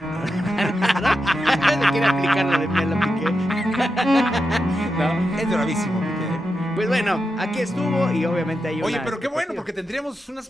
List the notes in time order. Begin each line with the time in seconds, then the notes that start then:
Already playing: D#3
0.16 E3
0.31 F#3
0.43 G#3
0.72 F#3
1.02 C#2
1.32 D#3
1.60 C#3
2.67 F#2
2.94 G#3
3.08 A3
3.22 F#3
3.49 G#3
3.64 A3
3.77 B3
4.04 C#4
4.20 B3
4.34 E2
4.62 F#3
4.77 G#3
4.91 E3
5.17 F#3
5.32 G#3
5.44 A3
5.72 G#3
5.88 F#3
6.01 D#3
6.28 E3
6.43 F#3
6.56 E3
6.84 F#3
6.99 G#3
7.12 A3
7.40 G#3
7.56 F#3
7.70 B2 F#3
8.29 E3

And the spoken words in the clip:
le quiere aplicar la de Mela Piqué. ¿No? Es bravísimo, Piqué. ¿eh? Pues bueno, aquí estuvo y obviamente hay Oye, una pero qué bueno, porque tendríamos unas